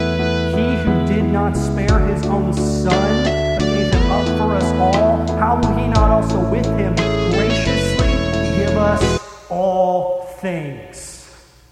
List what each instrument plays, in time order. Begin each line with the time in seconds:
Already playing: fingered electric bass E2, upright piano A3 B3 E4, electric slide guitar B4
0.19 upright piano A3 B3 E4
0.53 upright piano A3 B3 E4
0.87 fingered electric bass E2, upright piano G#3 B3 E4
1.20 upright piano G#3 B3 E4
1.55 fingered electric bass C#2, upright piano G#3 B3 E4
1.88 fingered electric bass D2, upright piano A3 D4 F#4, kick, closed hi-hat
2.22 upright piano A3 D4 F#4, closed hi-hat
2.57 upright piano A3 D4 F#4, closed hi-hat
2.90 upright piano A3 D4 F#4, electric slide guitar D5, cross-stick, closed hi-hat
3.25 upright piano A3 D4 F#4, electric slide guitar E5, closed hi-hat
3.59 fingered electric bass D2, upright piano A3 D4 F#4, electric slide guitar D5, closed hi-hat
3.92 fingered electric bass E2, upright piano A3 B3 E4, electric slide guitar B4, kick, closed hi-hat
4.25 upright piano A3 B3 E4, closed hi-hat
4.61 upright piano A3 B3 E4, closed hi-hat
4.93 upright piano A3 B3 E4, cross-stick, closed hi-hat
5.28 upright piano A3 B3 E4, closed hi-hat
5.61 fingered electric bass G#1, upright piano A3 B3 E4, closed hi-hat
5.95 fingered electric bass A1, upright piano A3 C#4 E4, kick, closed hi-hat
6.29 upright piano A3 C#4 E4, closed hi-hat
6.64 upright piano A3 C#4 E4, closed hi-hat
6.97 upright piano A3 C#4 E4, electric slide guitar G#4, cross-stick, closed hi-hat
7.31 upright piano A3 C#4 E4, electric slide guitar A4, closed hi-hat
7.50 electric slide guitar C#5
7.64 fingered electric bass F#1, upright piano A3 C#4 E4, electric slide guitar B4, closed hi-hat
7.98 fingered electric bass E1, upright piano A3 C#4 E4, electric slide guitar C#5, kick, closed hi-hat
8.32 upright piano A3 C#4 E4, closed hi-hat
8.67 upright piano A3 C#4 E4, closed hi-hat
9.00 fingered electric bass E1, upright piano G#3 E4 F#4, electric slide guitar B4, snare, closed hi-hat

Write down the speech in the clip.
He who did not spare his own son, but gave him up for us all, how will he not also with him graciously give us all things?